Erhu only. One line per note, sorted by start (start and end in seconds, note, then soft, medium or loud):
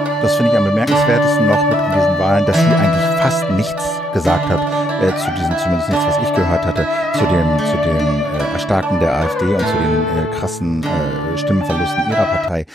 0.07 0.86 D5 loud
0.89 1.75 D5 medium
1.74 1.97 E5 medium
1.95 2.60 D5 loud
2.58 3.44 E5 loud
3.42 3.51 D5 medium
3.50 3.60 E5 medium
3.58 3.68 D5 medium
3.67 3.79 E5 medium
3.77 4.07 D5 medium
4.27 5.14 D5 medium
5.12 5.51 G5 medium
5.51 5.94 E5 medium
5.92 6.38 D5 medium
6.36 6.76 E5 medium
6.77 7.20 E5 medium
7.19 8.82 D5 medium
8.84 9.26 D5 medium
9.25 9.68 B4 medium
9.66 10.47 A4 medium
10.86 11.62 D5 medium
11.61 11.71 A5 medium
11.70 12.11 G5 loud
12.13 12.48 E5 medium